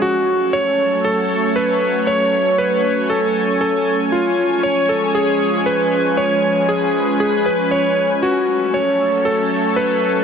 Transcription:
0.02 F#3 A3 C#4 F#4 A4 C#5
0.53 C#5
1.04 A4
1.56 B4
2.07 C#5 G#5
2.58 B4
3.10 A4
3.61 A4
4.12 F3 G#3 F4 C#5
4.63 C#5
4.89 A4
5.15 G#4
5.66 B4
6.17 B4 C#5
6.69 G#4
7.20 G#4
7.46 B4
7.71 C#5
8.23 F#3 A3 F#4 A4 C#5
8.74 C#5
9.25 A4
9.76 B4

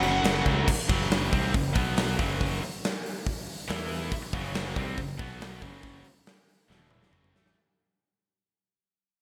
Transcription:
Already playing: F#5
0.01 F#1 F#2 C#3 F#3, crash
0.23 F#1 F#2 C#3 F#3, snare, crash
0.45 C#2 F#2 C#3 F#3, kick, crash
0.68 kick, crash
0.89 F#1 F#2 C#3 F#3, kick, open hi-hat
1.02 snare
1.11 snare, open hi-hat
1.31 C2 C3 G3 C4, kick, open hi-hat
1.53 F#1 F#2 C#3, kick, open hi-hat
1.73 B1 B2 F#3 B3, kick, open hi-hat
1.97 snare, open hi-hat
2.17 F#1 F#2 C#3 F#3, kick, open hi-hat
2.41 kick, open hi-hat
2.63 open hi-hat
2.84 snare, open hi-hat
3.06 open hi-hat
3.27 kick, open hi-hat
3.49 open hi-hat
3.68 E2 E3 B3 E4, snare, open hi-hat
3.91 open hi-hat
4.12 kick, open hi-hat
4.33 F#1 F#2 C#3 F#3, kick
4.54 snare, open hi-hat
4.76 C2 C3 G3 C4, kick, open hi-hat
4.97 F#1 F#2 C#3, kick, open hi-hat
5.18 B1 B2 F#3 B3, kick, open hi-hat
5.41 snare, open hi-hat
5.61 F#1 F#2 C#3 F#3, kick, open hi-hat
5.83 kick, open hi-hat
6.04 open hi-hat
6.26 snare, open hi-hat
6.48 open hi-hat
6.68 E1 E2 B2 E3, snare
6.80 high tom
6.91 mid tom
7.03 snare
7.11 F#1 F#2 C#3 F#3, mid tom
7.24 mid tom
7.32 A1 A2 E3 A3
7.36 snare
7.46 snare

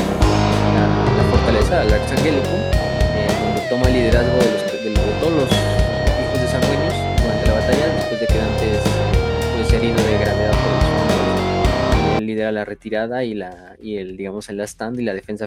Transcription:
Already playing: C1 C2 G2 C4 F4 D5
0.21 G#1 G#2 D#3 G#3 D#4 A#4, kick, crash
0.51 snare
0.78 high tom
1.07 G4, mid tom
1.20 mid tom
1.32 C1 C2 G2 C3 C4 G4 D5, floor tom
1.48 floor tom
1.62 C1 C5, kick, ride
1.89 D#1, kick, ride
2.17 F#1, snare, ride
2.44 C#5, ride
2.73 C1 D#5, kick, ride
3.01 D#1, kick, ride
3.28 C1 F5, snare, ride
3.57 ride
3.83 F#1 D#5, kick, ride
4.12 D#1 D5, kick, ride
4.40 snare, ride
4.68 C5, ride
4.96 F#1 C5, kick, ride
5.23 C1, ride
5.38 snare
5.51 G#1 D#5, snare, ride
5.79 C1, kick, ride
6.06 C1 D#5, kick, ride
6.35 D#1, ride
6.49 snare
6.62 F#1, snare, ride
6.90 F5, ride
7.18 C1 D#5, kick, ride
7.46 D#1, kick, ride
7.60 snare
7.72 C1 D#5, snare, ride
8.01 ride
8.13 D5
8.29 C#1 C5, kick, ride
8.58 ride
8.72 snare
8.85 G#1, snare, ride
9.14 D#1 A#4, kick, ride
9.42 ride
9.69 C1, kick, ride
9.96 C#1 D#5, snare, ride
10.25 ride
10.52 C1 C2 G2 C3 D#5, kick, ride
10.80 D#1 D#2 A#2 D#3, kick, ride
10.96 snare
11.08 F#1 F#2 C#3 F#3, snare, ride
11.37 F5, ride
11.63 C1 C2 G2 C3 D#5, kick, ride
11.91 D#1 D#2 A#2 D#3 G5, kick, ride

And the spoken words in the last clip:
la, fortaleza, del Arx Angelicum, donde toma el liderazgo de, los, de todos los hijos de sanguíneos durante la batalla, después de que Dante es pues herido de gravedad por el Farmlord y él lidera la retirada y la y el digamos el stand y la defensa